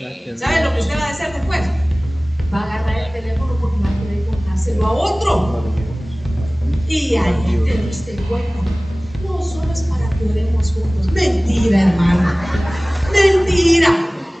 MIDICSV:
0, 0, Header, 1, 2, 480
1, 0, Start_track
1, 0, Tempo, 483092
1, 465, Time_signature, 4, 2, 24, 8
1, 13850, End_track
2, 0, Start_track
2, 0, Title_t, "Drums"
2, 458, Note_on_c, 9, 43, 58
2, 460, Note_on_c, 9, 36, 68
2, 558, Note_off_c, 9, 43, 0
2, 559, Note_off_c, 9, 36, 0
2, 579, Note_on_c, 9, 43, 55
2, 678, Note_off_c, 9, 43, 0
2, 814, Note_on_c, 9, 43, 63
2, 913, Note_off_c, 9, 43, 0
2, 939, Note_on_c, 9, 38, 54
2, 940, Note_on_c, 9, 36, 83
2, 1038, Note_off_c, 9, 38, 0
2, 1040, Note_off_c, 9, 36, 0
2, 1299, Note_on_c, 9, 43, 58
2, 1398, Note_off_c, 9, 43, 0
2, 1415, Note_on_c, 9, 43, 58
2, 1419, Note_on_c, 9, 36, 74
2, 1515, Note_off_c, 9, 43, 0
2, 1519, Note_off_c, 9, 36, 0
2, 1539, Note_on_c, 9, 43, 65
2, 1539, Note_on_c, 9, 47, 58
2, 1638, Note_off_c, 9, 43, 0
2, 1638, Note_off_c, 9, 47, 0
2, 1659, Note_on_c, 9, 43, 51
2, 1758, Note_off_c, 9, 43, 0
2, 1779, Note_on_c, 9, 43, 63
2, 1879, Note_off_c, 9, 43, 0
2, 1898, Note_on_c, 9, 47, 57
2, 1900, Note_on_c, 9, 36, 76
2, 1997, Note_off_c, 9, 47, 0
2, 2000, Note_off_c, 9, 36, 0
2, 2017, Note_on_c, 9, 47, 52
2, 2116, Note_off_c, 9, 47, 0
2, 2138, Note_on_c, 9, 43, 57
2, 2237, Note_off_c, 9, 43, 0
2, 2376, Note_on_c, 9, 43, 61
2, 2380, Note_on_c, 9, 36, 74
2, 2476, Note_off_c, 9, 43, 0
2, 2480, Note_off_c, 9, 36, 0
2, 2502, Note_on_c, 9, 43, 59
2, 2502, Note_on_c, 9, 47, 56
2, 2602, Note_off_c, 9, 43, 0
2, 2602, Note_off_c, 9, 47, 0
2, 2741, Note_on_c, 9, 43, 67
2, 2841, Note_off_c, 9, 43, 0
2, 2861, Note_on_c, 9, 36, 89
2, 2961, Note_off_c, 9, 36, 0
2, 3222, Note_on_c, 9, 43, 55
2, 3321, Note_off_c, 9, 43, 0
2, 3343, Note_on_c, 9, 36, 69
2, 3343, Note_on_c, 9, 43, 61
2, 3442, Note_off_c, 9, 36, 0
2, 3443, Note_off_c, 9, 43, 0
2, 3463, Note_on_c, 9, 43, 58
2, 3463, Note_on_c, 9, 47, 60
2, 3562, Note_off_c, 9, 43, 0
2, 3562, Note_off_c, 9, 47, 0
2, 3579, Note_on_c, 9, 43, 53
2, 3679, Note_off_c, 9, 43, 0
2, 3701, Note_on_c, 9, 43, 59
2, 3801, Note_off_c, 9, 43, 0
2, 3820, Note_on_c, 9, 38, 59
2, 3821, Note_on_c, 9, 36, 83
2, 3919, Note_off_c, 9, 38, 0
2, 3921, Note_off_c, 9, 36, 0
2, 3941, Note_on_c, 9, 47, 61
2, 4040, Note_off_c, 9, 47, 0
2, 4061, Note_on_c, 9, 43, 56
2, 4160, Note_off_c, 9, 43, 0
2, 4303, Note_on_c, 9, 36, 76
2, 4303, Note_on_c, 9, 43, 66
2, 4402, Note_off_c, 9, 36, 0
2, 4402, Note_off_c, 9, 43, 0
2, 4425, Note_on_c, 9, 43, 57
2, 4524, Note_off_c, 9, 43, 0
2, 4666, Note_on_c, 9, 43, 66
2, 4765, Note_off_c, 9, 43, 0
2, 4782, Note_on_c, 9, 36, 83
2, 4783, Note_on_c, 9, 38, 60
2, 4882, Note_off_c, 9, 36, 0
2, 4882, Note_off_c, 9, 38, 0
2, 5143, Note_on_c, 9, 43, 55
2, 5242, Note_off_c, 9, 43, 0
2, 5261, Note_on_c, 9, 36, 79
2, 5263, Note_on_c, 9, 43, 65
2, 5360, Note_off_c, 9, 36, 0
2, 5362, Note_off_c, 9, 43, 0
2, 5379, Note_on_c, 9, 43, 66
2, 5379, Note_on_c, 9, 47, 60
2, 5479, Note_off_c, 9, 43, 0
2, 5479, Note_off_c, 9, 47, 0
2, 5501, Note_on_c, 9, 43, 64
2, 5600, Note_off_c, 9, 43, 0
2, 5617, Note_on_c, 9, 43, 67
2, 5716, Note_off_c, 9, 43, 0
2, 5736, Note_on_c, 9, 47, 55
2, 5737, Note_on_c, 9, 36, 75
2, 5836, Note_off_c, 9, 36, 0
2, 5836, Note_off_c, 9, 47, 0
2, 5854, Note_on_c, 9, 47, 55
2, 5954, Note_off_c, 9, 47, 0
2, 5972, Note_on_c, 9, 43, 64
2, 6071, Note_off_c, 9, 43, 0
2, 6211, Note_on_c, 9, 43, 66
2, 6213, Note_on_c, 9, 36, 83
2, 6310, Note_off_c, 9, 43, 0
2, 6313, Note_off_c, 9, 36, 0
2, 6331, Note_on_c, 9, 43, 60
2, 6331, Note_on_c, 9, 47, 54
2, 6430, Note_off_c, 9, 43, 0
2, 6430, Note_off_c, 9, 47, 0
2, 6570, Note_on_c, 9, 43, 72
2, 6669, Note_off_c, 9, 43, 0
2, 6692, Note_on_c, 9, 36, 82
2, 6791, Note_off_c, 9, 36, 0
2, 7049, Note_on_c, 9, 43, 63
2, 7148, Note_off_c, 9, 43, 0
2, 7168, Note_on_c, 9, 43, 67
2, 7171, Note_on_c, 9, 36, 80
2, 7268, Note_off_c, 9, 43, 0
2, 7271, Note_off_c, 9, 36, 0
2, 7291, Note_on_c, 9, 43, 69
2, 7291, Note_on_c, 9, 47, 66
2, 7390, Note_off_c, 9, 43, 0
2, 7390, Note_off_c, 9, 47, 0
2, 7410, Note_on_c, 9, 43, 63
2, 7510, Note_off_c, 9, 43, 0
2, 7528, Note_on_c, 9, 43, 62
2, 7627, Note_off_c, 9, 43, 0
2, 7651, Note_on_c, 9, 36, 83
2, 7651, Note_on_c, 9, 38, 59
2, 7750, Note_off_c, 9, 36, 0
2, 7750, Note_off_c, 9, 38, 0
2, 7767, Note_on_c, 9, 47, 60
2, 7867, Note_off_c, 9, 47, 0
2, 7885, Note_on_c, 9, 43, 61
2, 7984, Note_off_c, 9, 43, 0
2, 8127, Note_on_c, 9, 43, 63
2, 8127, Note_on_c, 9, 49, 79
2, 8129, Note_on_c, 9, 36, 87
2, 8226, Note_off_c, 9, 43, 0
2, 8226, Note_off_c, 9, 49, 0
2, 8228, Note_off_c, 9, 36, 0
2, 8489, Note_on_c, 9, 43, 82
2, 8588, Note_off_c, 9, 43, 0
2, 8606, Note_on_c, 9, 38, 63
2, 8610, Note_on_c, 9, 36, 88
2, 8706, Note_off_c, 9, 38, 0
2, 8709, Note_off_c, 9, 36, 0
2, 8845, Note_on_c, 9, 43, 70
2, 8944, Note_off_c, 9, 43, 0
2, 9086, Note_on_c, 9, 43, 66
2, 9089, Note_on_c, 9, 36, 86
2, 9186, Note_off_c, 9, 43, 0
2, 9189, Note_off_c, 9, 36, 0
2, 9450, Note_on_c, 9, 43, 68
2, 9549, Note_off_c, 9, 43, 0
2, 9569, Note_on_c, 9, 47, 61
2, 9571, Note_on_c, 9, 36, 83
2, 9669, Note_off_c, 9, 47, 0
2, 9671, Note_off_c, 9, 36, 0
2, 9691, Note_on_c, 9, 43, 66
2, 9791, Note_off_c, 9, 43, 0
2, 9934, Note_on_c, 9, 47, 66
2, 10034, Note_off_c, 9, 47, 0
2, 10052, Note_on_c, 9, 36, 95
2, 10052, Note_on_c, 9, 43, 66
2, 10152, Note_off_c, 9, 36, 0
2, 10152, Note_off_c, 9, 43, 0
2, 10174, Note_on_c, 9, 43, 63
2, 10273, Note_off_c, 9, 43, 0
2, 10295, Note_on_c, 9, 43, 60
2, 10395, Note_off_c, 9, 43, 0
2, 10413, Note_on_c, 9, 43, 78
2, 10513, Note_off_c, 9, 43, 0
2, 10533, Note_on_c, 9, 36, 89
2, 10633, Note_off_c, 9, 36, 0
2, 10773, Note_on_c, 9, 43, 77
2, 10773, Note_on_c, 9, 47, 73
2, 10872, Note_off_c, 9, 43, 0
2, 10872, Note_off_c, 9, 47, 0
2, 11012, Note_on_c, 9, 43, 66
2, 11014, Note_on_c, 9, 36, 91
2, 11112, Note_off_c, 9, 43, 0
2, 11113, Note_off_c, 9, 36, 0
2, 11253, Note_on_c, 9, 43, 59
2, 11352, Note_off_c, 9, 43, 0
2, 11375, Note_on_c, 9, 43, 70
2, 11475, Note_off_c, 9, 43, 0
2, 11496, Note_on_c, 9, 36, 92
2, 11496, Note_on_c, 9, 38, 58
2, 11496, Note_on_c, 9, 47, 60
2, 11595, Note_off_c, 9, 38, 0
2, 11595, Note_off_c, 9, 47, 0
2, 11596, Note_off_c, 9, 36, 0
2, 11857, Note_on_c, 9, 47, 61
2, 11956, Note_off_c, 9, 47, 0
2, 11978, Note_on_c, 9, 36, 89
2, 11979, Note_on_c, 9, 43, 74
2, 12078, Note_off_c, 9, 36, 0
2, 12078, Note_off_c, 9, 43, 0
2, 12342, Note_on_c, 9, 43, 81
2, 12442, Note_off_c, 9, 43, 0
2, 12460, Note_on_c, 9, 36, 97
2, 12462, Note_on_c, 9, 38, 66
2, 12560, Note_off_c, 9, 36, 0
2, 12561, Note_off_c, 9, 38, 0
2, 12702, Note_on_c, 9, 43, 75
2, 12802, Note_off_c, 9, 43, 0
2, 12942, Note_on_c, 9, 36, 90
2, 12944, Note_on_c, 9, 43, 63
2, 13042, Note_off_c, 9, 36, 0
2, 13044, Note_off_c, 9, 43, 0
2, 13307, Note_on_c, 9, 43, 60
2, 13406, Note_off_c, 9, 43, 0
2, 13422, Note_on_c, 9, 47, 67
2, 13423, Note_on_c, 9, 36, 91
2, 13521, Note_off_c, 9, 47, 0
2, 13523, Note_off_c, 9, 36, 0
2, 13542, Note_on_c, 9, 43, 60
2, 13642, Note_off_c, 9, 43, 0
2, 13789, Note_on_c, 9, 47, 67
2, 13850, Note_off_c, 9, 47, 0
2, 13850, End_track
0, 0, End_of_file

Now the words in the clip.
¿Sabe lo que usted va a hacer después? Va a agarrar el teléfono porque va a querer contárselo a otro. Y ahí te diste cuenta. No, solo es para que oremos juntos. Mentira, hermano. Mentira.